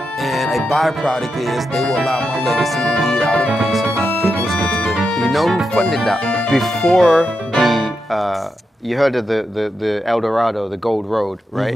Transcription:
0.00 0.41 A4 medium
0.00 0.23 A5 loud
0.20 0.25 D3 medium
0.20 0.25 D4 medium
0.20 0.70 A#5 loud
0.32 0.37 D3 medium
0.32 0.37 F4 medium
0.44 0.49 D3 loud
0.44 0.50 E4 medium
0.44 0.69 G4 medium
0.57 0.62 D3 medium
0.57 0.62 E4 medium
0.69 0.75 D3 medium
0.69 0.75 D4 medium
0.69 1.44 A#4 medium
0.69 0.78 G5 loud
0.82 0.87 D3 medium
0.82 0.88 E4 medium
0.95 1.00 D3 loud
0.95 1.01 E4 loud
0.95 1.45 D5 medium
1.20 1.26 D3 medium
1.20 1.25 D4 medium
1.32 1.39 D3 medium
1.32 1.38 E4 medium
1.45 1.51 C#3 loud
1.45 1.50 E4 loud
1.45 1.54 A4 medium
1.57 1.64 C#3 medium
1.57 1.62 E4 medium
1.69 1.77 C#3 medium
1.69 1.75 C#4 medium
1.69 1.79 C#5 medium
1.69 1.98 F5 loud
1.82 1.89 C#3 medium
1.82 1.87 E4 medium
1.94 2.02 C#3 loud
1.94 2.00 E4 loud
1.94 2.45 E5 loud
1.94 2.24 G5 loud
2.20 2.27 C#3 medium
2.20 2.25 C#4 loud
2.20 2.71 A5 loud
2.33 2.39 C#3 medium
2.33 2.38 E4 medium
2.45 2.52 D3 loud
2.45 2.50 F4 loud
2.45 3.46 D5 loud
2.57 2.64 D3 medium
2.57 2.63 F4 medium
2.71 2.77 D3 medium
2.71 2.76 D4 medium
2.71 2.98 F5 loud
2.83 2.90 D3 medium
2.83 2.88 F4 loud
2.95 3.02 D3 loud
2.95 3.01 F4 loud
2.95 3.23 D5 loud
3.20 3.27 D3 medium
3.20 3.25 D4 loud
3.20 3.47 F5 loud
3.34 3.40 D3 medium
3.34 3.39 F4 medium
3.45 3.52 A2 loud
3.45 3.52 C#4 loud
3.45 3.95 C#5 loud
3.45 3.86 E5 loud
3.60 3.64 A2 medium
3.60 3.65 C#4 medium
3.72 3.77 A2 loud
3.72 3.77 A3 loud
3.84 3.90 A2 loud
3.84 3.89 C#4 loud
3.84 3.98 C#6 loud
3.95 4.02 G2 loud
3.95 4.01 C#4 loud
3.95 4.45 E4 loud
3.95 4.34 E6 loud
4.22 4.27 G2 loud
4.22 4.27 A3 loud
4.33 4.40 G2 medium
4.33 4.39 C#4 medium
4.33 4.46 C#6 loud
4.46 4.52 F2 loud
4.46 4.51 D4 loud
4.46 4.95 F4 loud
4.46 4.86 D6 loud
4.58 4.65 F2 medium
4.58 4.63 D4 medium
4.71 4.76 F2 loud
4.71 4.76 A3 medium
4.82 4.89 F2 loud
4.82 4.87 D4 loud
4.82 4.98 C6 loud
4.95 5.02 G2 loud
4.95 5.00 D4 loud
4.95 5.45 A#4 loud
4.95 5.46 A#5 loud
5.21 5.27 G2 medium
5.21 5.26 A#3 loud
5.35 5.40 G2 medium
5.35 5.40 D4 medium
5.45 5.52 A2 loud
5.45 5.52 C#4 loud
5.45 5.53 A4 loud
5.59 5.64 A2 medium
5.59 5.64 C#4 medium
5.70 5.77 A2 medium
5.70 5.77 A3 medium
5.70 5.78 C#5 loud
5.70 5.97 F5 loud
5.85 5.90 A2 loud
5.85 5.90 C#4 medium
5.95 6.02 A#2 loud
5.95 6.02 D4 loud
5.95 6.45 D5 loud
5.95 6.23 G5 loud
6.22 6.27 A#2 medium
6.22 6.27 A#3 loud
6.22 6.48 F5 loud
6.34 6.40 A#2 medium
6.34 6.39 D4 medium
6.46 6.53 A2 loud
6.46 6.52 F4 loud
6.46 6.74 D5 loud
6.46 7.01 F5 loud
6.61 6.66 A2 medium
6.61 6.66 F4 medium
6.73 6.79 A2 medium
6.73 6.78 D4 medium
6.73 6.99 F5 loud
6.87 6.92 A2 medium
6.87 6.93 F4 medium
6.99 7.05 A2 medium
6.99 7.05 G4 medium
6.99 7.26 C#5 medium
6.99 7.52 E5 loud
7.26 7.32 A2 medium
7.26 7.32 E4 medium
7.39 7.45 A2 medium
7.39 7.44 G4 medium
7.52 7.82 D3 loud
7.52 7.82 D4 loud
7.52 7.82 F4 loud
7.52 7.82 D5 loud

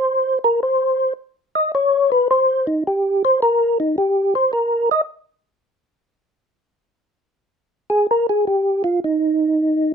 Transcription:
0.00 0.39 C5 medium
0.44 0.60 A#4 medium
0.63 1.13 C5 medium
1.55 1.72 D#5 medium
1.75 2.10 C#5 medium
2.12 2.28 B4 medium
2.31 2.66 C5 loud
2.67 2.84 D#4 medium
2.87 3.23 G4 medium
3.25 3.40 C5 loud
3.42 3.78 A#4 medium
3.80 3.96 D#4 medium
3.98 4.34 G4 medium
4.35 4.52 C5 loud
4.53 4.89 A#4 medium
4.91 5.01 D#5 loud
7.90 8.07 G#4 medium
8.11 8.27 A#4 medium
8.29 8.45 G#4 medium
8.47 8.83 G4 medium
8.84 9.00 F4 medium
9.04 9.92 D#4 medium

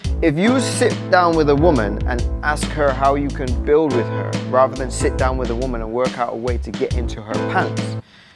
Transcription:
0.04 0.27 A1 loud
0.04 kick loud
0.04 closed hi-hat medium
0.45 1.30 A2 loud
0.45 1.51 C4 medium
0.45 1.52 E4 medium
0.45 1.53 A4 medium
0.45 snare soft
0.45 closed hi-hat medium
0.51 1.54 B4 loud
0.73 snare soft
0.90 snare loud
0.90 closed hi-hat medium
1.33 1.55 A1 loud
1.33 closed hi-hat medium
1.56 2.39 A1 loud
1.56 3.85 C4 medium
1.56 3.86 E4 medium
1.56 3.87 A4 medium
1.56 kick loud
1.61 3.88 B4 medium
1.76 closed hi-hat medium
2.01 kick loud
2.19 kick medium
2.19 closed hi-hat medium
2.44 3.45 A1 medium
2.61 snare loud
2.61 closed hi-hat medium
2.88 snare soft
3.05 closed hi-hat medium
3.30 closed hi-hat soft
3.48 3.70 A1 loud
3.48 kick loud
3.48 closed hi-hat medium
3.88 4.73 A2 loud
3.88 4.94 C4 medium
3.88 4.95 E4 medium
3.88 4.96 A4 medium
3.88 closed hi-hat medium
3.92 4.97 B4 loud
3.92 snare soft
4.33 snare loud
4.33 closed hi-hat medium
4.76 4.98 A1 loud
4.76 closed hi-hat medium
5.00 5.65 A1 loud
5.00 5.10 C4 medium
5.00 5.11 E4 medium
5.00 5.11 A4 medium
5.00 5.12 B4 medium
5.00 kick medium
5.19 kick loud
5.19 closed hi-hat medium
5.45 snare soft
5.62 5.84 E1 medium
5.62 closed hi-hat medium
6.05 snare loud
6.05 open hi-hat medium
6.48 kick loud
6.48 closed hi-hat medium
6.74 snare medium
6.91 7.13 A1 loud
6.91 kick loud
6.91 closed hi-hat medium
7.31 8.01 A2 loud
7.31 8.01 C4 loud
7.31 8.01 E4 medium
7.31 8.01 A4 medium
7.31 closed hi-hat medium
7.36 8.01 B4 loud
7.36 snare soft
7.60 snare soft
7.77 snare loud
7.77 closed hi-hat medium

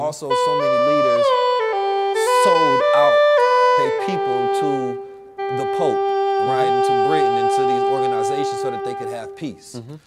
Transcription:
0.31 0.61 B4 medium
0.60 1.18 D5 medium
1.17 1.61 B4 medium
1.60 1.75 A4 medium
1.73 2.14 G4 medium
2.15 2.28 A4 medium
2.27 2.54 B4 medium
2.55 2.82 B4 medium
2.81 3.39 D5 medium
3.38 3.86 B4 medium
3.85 4.01 A4 medium
3.99 5.00 G4 medium
5.39 9.34 G4 medium

